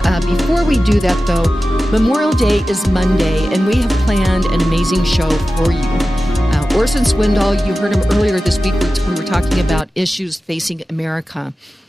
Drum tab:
HH |x-x-x-o-x-x-xxxx|x-x-x-x-x-x-xxxx|x-x-x-o-x-x-xxxx|x-x-x-x-x-x-xxxx|
SH |x---x-x-x--xx--x|x---x-x-x--xx--x|x---x-x-x--xx--x|x---x-x-x--xx--x|
SD |----o-------o---|----o-------o---|----o-------o---|----o-------o---|
BD |o---------o-----|o---------o--o--|o---------o-----|o---------o--o--|

HH |x-x-x-o-x-x-xxxx|x-x-x-x-x-x-xxxx|x-x-x-o-x-x-xxx-|
SH |x---x-x-x--xx--x|x---x-x-x--xx--x|xxx-x-x-x--xx---|
SD |----o-------o---|----o-------o---|----o-------o---|
BD |o---------o-----|o---------o--o--|o---------o-----|